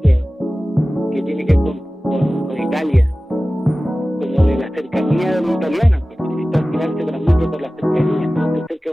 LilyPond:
<<
  \new Staff \with { instrumentName = "Synth keys" } { \time 4/4 \key e \major \tempo 4 = 83 r8 <fis a cis' e' gis'>8. <fis a cis' e' a'>8. <fis a cis' e' gis'>16 r8 <fis a cis' e' gis'>8. <fis a cis' e' b'>16 r16 | r8 <fis a b dis' a'>8. <fis a b dis' b'>8. <fis a b dis' a'>16 r8 <fis a b dis' a'>8. <fis a b dis' cis''>16 r16 | r8 <e gis b dis' fis'>8. <e gis b dis' gis'>8. <e gis b dis' fis'>16 r8 <e gis b dis' fis'>8. <e gis b dis' b'>16 r16 | }
  \new DrumStaff \with { instrumentName = "Drums" } \drummode { \time 4/4 <hh bd>16 hh16 hh16 hh16 <hh sn>16 hh16 hh16 hh16 <hh bd>16 hh16 hh16 hh16 <hh sn>16 hh16 hh16 hh16 | <hh bd>16 hh16 hh16 hh16 <hh sn>16 hh16 hh16 hh16 <hh bd>16 hh16 hh16 hh16 <hh sn>16 hh16 hh16 hh16 | <hh bd>16 hh16 hh16 hh16 <hh sn>16 hh16 hh16 hh16 <hh bd>16 hh16 hh16 hh16 <hh sn>16 hh16 hh16 hh16 | }
>>